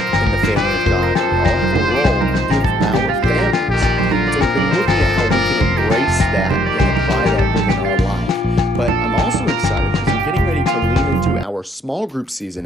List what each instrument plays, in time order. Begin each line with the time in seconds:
Already playing: nylon-string guitar A#2 F3 D4 F4 A#4, tenor saxophone F3, muted trumpet A#4, clean electric guitar C5
0.13 fingered electric bass G1, clean electric guitar A#4, snare, low agogo
0.26 nylon-string guitar F3, clean electric guitar A#4, kick
0.43 clean electric guitar C5, snare, high conga
0.55 tenor saxophone F3, nylon-string guitar D4, muted trumpet C5, clean electric guitar D5, snare, low conga, low agogo
0.85 fingered electric bass F1, nylon-string guitar F3 A#3 F4 A#4, clean electric guitar C5, kick
1.03 clean electric guitar A#4
1.15 tenor saxophone F3, clean electric guitar A4, muted trumpet C5, snare, low agogo
1.32 fingered electric bass F1
1.44 nylon-string guitar D#3, clean electric guitar A#4, kick, snare, low agogo
1.62 high conga
1.73 nylon-string guitar D3, clean electric guitar C5, high conga, low conga
1.91 clean electric guitar D5
2.03 fingered electric bass C2, nylon-string guitar C3 D#4, clean electric guitar C5, kick, snare, low agogo
2.21 clean electric guitar A#4, high conga
2.34 clean electric guitar C5, snare
2.50 fingered electric bass A1, clean electric guitar A#4, snare, low agogo
2.64 nylon-string guitar G3, clean electric guitar A4, kick
2.81 snare, high conga
2.93 nylon-string guitar G4, clean electric guitar G4, snare, low conga, low agogo
3.09 clean electric guitar F4
3.23 fingered electric bass A#1, tenor saxophone D3, nylon-string guitar F4, muted trumpet G4, clean electric guitar C5, muted nylon-string guitar stroke, kick
3.38 clean electric guitar A#4
3.53 tenor saxophone D3, muted trumpet F4, snare, low agogo
3.68 fingered electric bass A#1, muted trumpet G4
3.73 tenor saxophone D#3
3.81 nylon-string guitar F3, clean electric guitar D5, kick, snare, low agogo
3.98 clean electric guitar C5, high conga
4.11 tenor saxophone D3, nylon-string guitar D4, muted trumpet F4, clean electric guitar A#4, high conga
4.28 clean electric guitar D5
4.40 nylon-string guitar A#2 F4, tenor saxophone F3, muted trumpet A#4, muted clean electric guitar stroke, kick, snare, low agogo
4.57 clean electric guitar D5, high conga
4.71 clean electric guitar C5, snare
4.87 fingered electric bass G1, tenor saxophone F3, muted trumpet A4, clean electric guitar A#4, snare, low agogo
5.01 nylon-string guitar F3, clean electric guitar A#4, kick
5.18 clean electric guitar C5, snare
5.30 tenor saxophone F3, nylon-string guitar D4, muted trumpet A#4, clean electric guitar D5, snare, low conga, low agogo
5.60 fingered electric bass F1, nylon-string guitar F3 A#3 F4, clean electric guitar C5, kick, low conga
5.77 tenor saxophone D#3, muted trumpet G4, clean electric guitar A#4
5.90 tenor saxophone C3, muted trumpet F4, clean electric guitar A4, snare, low conga, low agogo
6.07 fingered electric bass F1
6.18 nylon-string guitar D#3, clean electric guitar A#4, kick, snare, low agogo
6.37 high conga
6.49 tenor saxophone D#3, muted trumpet G4, clean electric guitar C5, muted nylon-string guitar stroke, high conga, low conga
6.66 clean electric guitar D5
6.78 fingered electric bass C2, nylon-string guitar C3 G3 D4 D#4, clean electric guitar C5, kick, snare, high conga, low agogo
6.95 clean electric guitar A#4, high conga
7.09 clean electric guitar C5, snare
7.25 fingered electric bass A1, clean electric guitar A#4, snare, low agogo
7.38 nylon-string guitar G3, clean electric guitar A4, kick
7.56 snare, high conga
7.68 clean electric guitar G4, nylon-string guitar G4, snare, low conga, low agogo
7.85 clean electric guitar F4
7.98 fingered electric bass A#1, nylon-string guitar A#2 D4, tonewheel organ F5 D6, kick, crash
8.28 nylon-string guitar F4, snare, low agogo
8.44 fingered electric bass A#1
8.58 nylon-string guitar F3, kick, snare, low agogo
8.75 high conga
8.88 nylon-string guitar D4, clean electric guitar A4, high conga, low conga
9.18 nylon-string guitar A#2, kick, snare, low agogo
9.34 high conga
9.47 nylon-string guitar F4, clean electric guitar A#4, snare
9.63 fingered electric bass G1, snare, low agogo
9.77 nylon-string guitar D3, kick
9.94 snare
10.06 nylon-string guitar D#3, clean electric guitar G4, snare, low conga, low agogo
10.36 fingered electric bass F1, nylon-string guitar F3 F4, tonewheel organ C6, kick
10.66 nylon-string guitar A#3, clean electric guitar F4, snare, low agogo
10.82 fingered electric bass F1
10.94 nylon-string guitar A#3, kick, snare, low agogo
11.12 high conga
11.26 nylon-string guitar A#3, high conga, low conga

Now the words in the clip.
in the family of God and we all have a role in our families. And so we've been looking at how we can embrace that and apply that within our life. But I'm also excited because we're getting ready to lean into our small group season